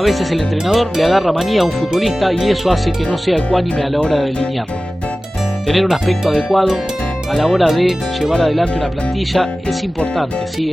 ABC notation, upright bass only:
X:1
M:4/4
L:1/8
Q:"Swing" 1/4=181
K:Dm
V:1 name="Upright bass" clef=bass
D,,2 G,,2 F,,2 E,, z | D,,2 C,, z A,,,2 F,,,2 | G,,,2 A,,,2 B,,,2 C,,2 | D,,2 F,,2 F,,2 A,,2 |
G,,2 ^G,, z =G,,2 F,,2 | D,, z C,,2 B,,,2 C,,2 | D,,2 B,,,2 A,,,2 C,,2 | F,,2 E,, z D,,2 F,,2 |]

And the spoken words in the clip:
veces el entrenador le agarra manía a un futbolista y eso hace que no sea ecuánime a la hora de alinearlo. Tener un aspecto adecuado a la hora de llevar adelante una plantilla es importante, ¿sí?